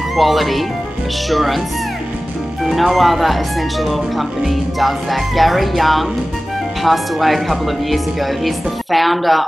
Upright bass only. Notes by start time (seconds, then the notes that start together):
Already playing: D2
0.54 G1
0.83 B1
0.98 C2
1.69 C2
2.13 D2
2.85 G1
3.14 B1
3.29 C2
4.01 A1
4.44 D2
5.17 G1
5.46 B1
5.60 C2
6.32 G2
6.75 G#2
7.48 C#2
7.77 C#2
7.92 D#2
8.64 D#2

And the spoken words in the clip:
quality assurance. No other essential oil company does that. Gary Young passed away a couple of years ago. He's the founder